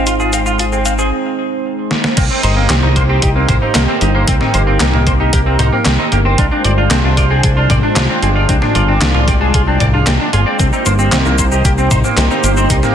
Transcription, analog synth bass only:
Already playing: G#1
2.17 C2
2.44 G1
2.70 C2
2.83 C2
2.96 C2
3.23 C2
3.49 C2
3.75 C2
4.02 G1
4.28 C2
4.54 G1
4.81 C2
4.94 C2
5.07 C2
5.33 C2
5.59 C2
5.86 C2
6.12 G1
6.38 C2
6.65 G1
6.91 C2
7.04 C2
7.17 C2
7.44 C2
7.70 C2
7.96 C2
8.23 G1
8.49 C2
8.75 G1
9.02 C2
9.15 C2
9.28 C2
9.54 C2
9.81 C2
10.07 C2
10.33 G1
10.60 C2
10.86 G1
11.12 C2
11.25 C2
11.38 C2
11.65 C2
11.91 C2
12.17 C2
12.44 G1
12.70 C2

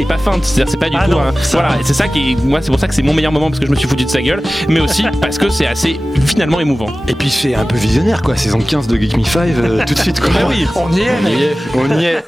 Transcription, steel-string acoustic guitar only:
Already playing: G3
0.00 A#3 D4 A#4
0.49 G3 A#3 D4 A#4
1.00 C3 G3 A#3 D#4 A#4
1.52 C3 G3 A#3 D#4 A#4
2.03 C3 G3 A#3 D#4 A#4
2.71 G3 A#3 D#4 A#4
3.22 A#3 D#4 A#4
3.75 D3 A3 D4 F#4 A4
4.27 D3 A3 D4 A4
4.78 D3 A3 D4 F#4 A4
5.47 A3 D4 F#4 A4
5.99 D4 F#4 A4
6.16 D#3 G3 A#3 D#4 G4
7.02 D#3 G3 A#3 D#4 G4
7.54 D#3 G3 A#3 D#4 G4
7.89 F3 C4 F4 A4
8.24 F3 C4 F4 A4
8.75 C4 F4 A4
9.27 A#2 D3 F3 A#3 D4 A#4
9.79 F3 A#3 D4 A#4
10.29 F3 A#3 D4
10.99 F3 A#3 D4 A#4
11.33 F3 A#3 D4 A#4
11.85 F3 A#3 D4 A#4

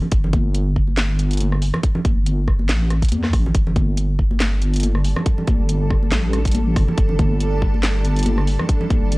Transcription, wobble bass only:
0.12 G1
2.16 G1
2.69 A1
3.12 E2
3.33 A1
3.55 G1
5.59 G1
6.12 A1
6.76 G1
6.98 G1
9.02 G1

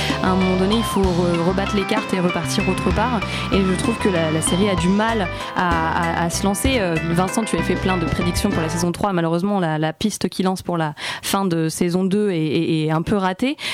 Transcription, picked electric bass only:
Already playing: D2
0.26 E1
0.41 G1
0.72 B1
1.03 C2
1.50 C2
2.44 C3
2.60 C2
2.76 D2
2.91 E2
3.22 B1
3.53 D2
4.00 E2
4.15 G2
4.47 B1
4.77 A1
5.09 G1
5.71 E2
6.33 B1
6.65 E1
6.96 D2
7.58 B1
8.21 G1
8.53 A1

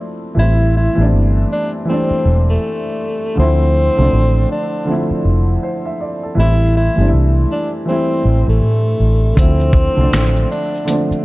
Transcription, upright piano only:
Already playing: F3 A3 C4 D4 E4
0.35 E3 G3 A3
0.39 C4 E4
0.95 E3 G3 A3
1.00 B3 D4
1.06 C4
1.85 E3 G3 A3
1.90 C4 D4
3.35 D3 F3 A3
3.40 C4 E4
3.96 D3 F3 A3
4.01 C4 D4
4.85 D3 F3 A3
4.90 C4 E4
5.63 C5
5.86 E5
6.00 D5
6.23 A4
6.35 E3 G3 A3
6.39 C4 E4
6.96 E3 G3 A3
7.00 C4 D4
7.08 E4
7.85 E3 G3 A3
7.90 C4 E4
9.35 D3 F3 A3
9.40 C4 E4
9.95 D3 F3 A3
10.00 C4 D4
10.85 D3 F3 A3
10.90 C4 D4

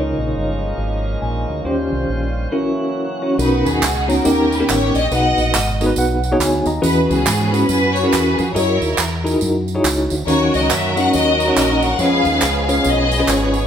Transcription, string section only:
3.40 D#4 F#4 B4
3.66 C#4 D#4 G#4
4.09 A#4
4.26 C#4 G4 A#4
4.52 B4
4.69 C#5
4.96 D#5
5.13 D#5 F#5
6.84 F#4 G#4 B4
7.10 B3 C#4 G#4
7.51 B4
7.68 F#4 G#4 B4
7.94 C#5
8.09 B4
8.36 G#4
8.53 E4 A#4 C#5
10.27 F#4 A#4 C#5
10.54 D#5
10.71 E5
10.97 F#5
11.14 F#4 A#4 D#5
11.57 D#5
11.83 F#5
12.00 G#4 B4 F5
12.67 F5
12.84 G#4 B4 D#5
13.28 G#4 C#5

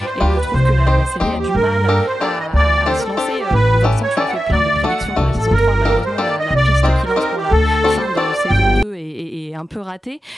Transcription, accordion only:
0.05 C5
0.20 G4
0.37 B4
0.53 C5
1.39 G4
1.55 A#4
2.06 C5
2.22 D5
2.40 D#5
2.55 D5
2.88 C5
3.00 A#4
3.04 A4
3.21 A4
3.40 G4
3.54 B4
4.03 C#5
4.19 D5
4.29 F#5
4.35 E5
4.52 D5
4.85 F#5
5.37 A4
5.53 A#4
6.05 C5
6.22 D5
6.39 D#5
6.56 D5
6.87 C5
7.05 A#4
7.20 A#4
7.37 G4
7.51 A4
8.00 C5
8.16 D5
8.49 G5

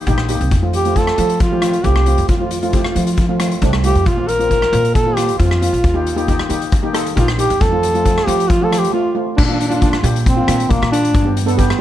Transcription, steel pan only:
0.07 A#3 D#4 G4
0.29 A#3 D#4 G4
0.63 A3 C4 F4
0.86 A3 C4 F4
0.96 A3 C4 F4
1.18 A3 C4 F4
1.51 A3 C4 G4
1.62 A3 C4 F4
1.83 A3 C4 F4
2.07 A3 C4 F4
2.40 A3 C4 F4
2.63 A3 C4 F4
2.73 A3 C4 G4
2.95 A3 C4 F4
3.29 A3 C4 F4
3.39 A3 C4 F4
3.62 A3 C4 D4
3.84 A3 C4 F4
4.17 A#3 C4 F4
4.39 A#3 C4 F4
4.49 A#3 C4 F4
4.72 A#3 C4 F4
5.06 A#3 C4 F4
5.17 A#3 C4 F4
5.40 A#3 C4 F4
5.62 A#3 C4 F4
5.94 A#3 D#4 G4
6.16 A#3 D#4 G4
6.27 A#3 D#4 G4
6.49 A#3 D#4 G4
6.83 A#3 D#4 G4
6.93 A#3 D#4 A4
7.16 A#3 D#4 G4
7.38 A#3 D#4 G4
7.72 A3 C4 F4
7.94 A3 C4 F4
8.05 A3 C4 F4
8.27 A3 C4 F4
8.61 A3 C4 F4
8.71 A3 C4 F4
8.93 A3 C4 F4
9.15 A3 C4 F4
9.48 A#3 D4 F4
9.70 A#3 D4 F4
9.81 A#3 D4 F4
10.03 A#3 D4 G4
10.37 A#3 D4 F4
10.47 A#3 D4 F4
10.69 A#3 D4 F4
10.91 A#3 D4 F4
11.25 B3 D4 G4
11.46 B3 D4 A4
11.57 B3 D4 G4

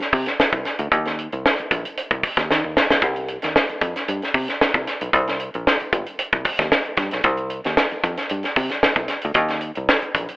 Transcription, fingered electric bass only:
0.13 C3
0.39 muted fingered electric bass stroke
0.53 C2
0.79 D2
0.92 D#2
1.33 C2
1.60 muted fingered electric bass stroke
1.72 A#1
2.11 C2
2.37 D#2
2.51 D#3
2.64 D#2
2.91 B1
3.02 C2
3.44 D#2
3.70 muted fingered electric bass stroke
3.81 F2
4.08 G2
4.34 C3
4.62 muted fingered electric bass stroke
4.75 C2
5.01 B1
5.14 C2
5.55 A#1
5.81 muted fingered electric bass stroke
5.93 G1
6.33 C2
6.59 D#2
6.97 G2
7.13 B1
7.24 C2
7.66 D#2
7.92 muted fingered electric bass stroke
8.04 F2
8.31 G2
8.57 C3
8.85 muted fingered electric bass stroke
8.96 C2
9.25 D2
9.35 D#2
9.77 C2
10.02 muted fingered electric bass stroke
10.15 A#1

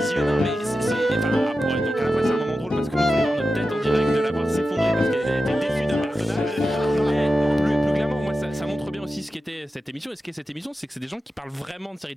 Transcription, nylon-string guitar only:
0.39 A3 D4 F4
0.86 A3 D4 F4
1.32 C4 E4 A4
1.76 C4 E4 A4
2.24 B3 E4 G#4
2.70 B3 E4 G#4
3.16 D4 F4 A4
3.62 D4 F4 A4
4.07 D4 F4 A4
4.53 D4 F4 A4
4.99 C4 E4 A4
5.45 C4 E4 A4
5.92 D4 F4 A4
6.37 D4 F4 A4
6.57 D4 F4
6.64 A4

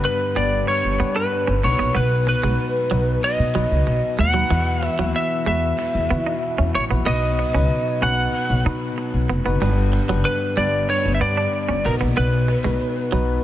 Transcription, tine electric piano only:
Already playing: G2 B3 D4 G4 B4
0.35 B3 D4 G4 B4
0.99 B3 D4 G4 B4
1.63 B2 B3 D4 F#4 B4
1.70 D#4
2.43 B3 D#4 F#4 B4
2.91 B3 D#4 F#4 B4
3.54 B3 D#4 F#4 B4
4.35 B3 D#4 F#4 B4
4.51 E3 B3 E4 F#4 B4
4.98 B3 E4 F#4 B4
5.46 B3 E4 F#4 B4
6.10 B3 E4 F#4 B4
6.90 B3 E4 F#4 B4
7.06 B2 B3 D#4 F#4 B4
7.54 B3 D#4 F#4 B4
8.01 B3 D#4 F#4 B4
8.65 B3 D#4 F#4 B4
9.45 B3 D#4 F#4 B4
9.61 G2 B3 D4 G4 B4
10.08 B3 D4 G4 B4
10.57 B3 D4 G4 B4
11.21 B3 D4 G4 B4
11.85 B2 B3 D#4 F#4 D#5
12.65 B3 D#4 F#4 B4
13.12 B3 D#4 F#4 B4

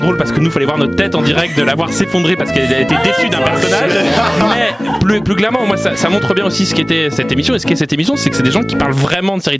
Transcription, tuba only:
0.05 A#1
0.85 F2
1.26 E2
1.66 A1
2.48 E2
2.88 E2
3.28 A1
4.08 E2
4.49 C#2
4.88 D2
5.70 A1
6.11 A1
6.50 A1
7.31 E2
8.13 A1

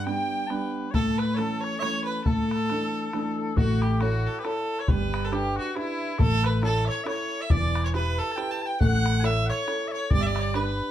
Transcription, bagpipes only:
0.07 G5
0.47 B4 A5
0.91 A4 C#5
1.20 B4
1.34 A4 C#5
1.64 C#5
1.79 C#5 E5
2.07 B4
2.26 A4
3.57 F#4
3.82 G4
4.00 F#4
4.39 G4
4.44 A4
4.79 C#5
4.88 B4
5.32 G4
5.56 F#4
5.75 E4
6.19 A4
6.43 B4
6.63 A4
6.85 C#5 E5
7.04 C#5 E5
7.41 E5
7.50 D5
7.84 C#5
7.94 B4
8.18 A4
8.32 G5 A5
8.62 G5 A5
8.80 F#5
9.20 G#5
9.24 E5
9.46 F#5
9.50 C#5
9.88 C#5 E5
10.11 D5
10.21 D5 E5
10.35 E5
10.39 D5
10.55 B4

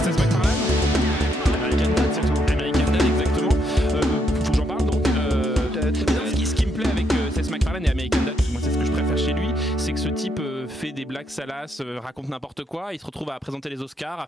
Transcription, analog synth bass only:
0.18 A2
0.44 D2
0.69 D2
0.82 D2
0.95 D2
1.20 D2
1.46 D2
1.72 D2
1.97 D2
2.23 D2
2.48 D2
2.74 D2
2.87 D2
3.00 D2
3.25 D2
3.51 D2
3.77 D2
4.02 D2
4.28 D2
4.54 D2
4.79 D2
4.92 D2
5.05 D2
5.31 D2
5.56 D2
5.82 D2
6.08 D2
6.33 D2
6.59 D2
6.85 D2
6.98 D2
7.10 D2
7.36 D2
7.61 D2
7.87 D2
8.13 D2
8.39 D2

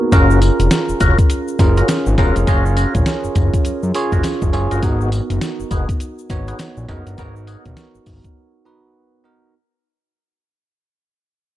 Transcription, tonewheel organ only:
0.12 C#4 F4 F#4 A#4
1.00 C#4 F4 F#4 A#4
1.77 C#4 F4 F#4 A#4
2.18 C#4 F4 F#4 A#4
2.47 C#4 F4 F#4 A#4
2.76 C#4 F4 F#4 A#4
4.12 C#4 F4 F#4 A#4
4.71 C#4 F4 F#4 A#4
4.82 B3 D#4 F#4 G#4
5.71 B3 D#4 F#4 G#4
6.48 B3 D#4 F#4 G#4
6.88 B3 D#4 F#4 G#4
7.18 B3 D#4 F#4 G#4
7.47 B3 D#4 F#4 G#4

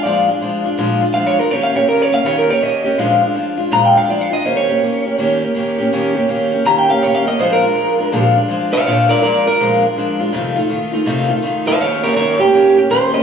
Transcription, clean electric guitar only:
0.03 D5
1.14 F5
1.26 C#5
1.39 A#4
1.51 C#5
1.63 F5
1.76 C#5
1.89 A#4
2.02 C#5
2.14 F5
2.26 C#5
2.39 A#4
2.50 C#5
2.63 D#5
3.73 A#5
3.85 G5
3.97 F5
4.10 D5
4.21 F5
4.33 D#5
4.46 C5
4.57 C#5
6.66 A#5
6.79 G5
6.90 F5
7.03 C#5
7.15 F5
7.28 D#5
7.40 C5
7.53 A#4
8.73 C#5 F5
8.86 C#5 F5
9.09 A#4 D5
9.23 A#4 D5
9.47 A#4
11.67 C5 F5
11.81 C#5 F5
12.04 A#4 C#5
12.17 A#4 C#5
12.40 G4
12.91 C5
13.14 D#5

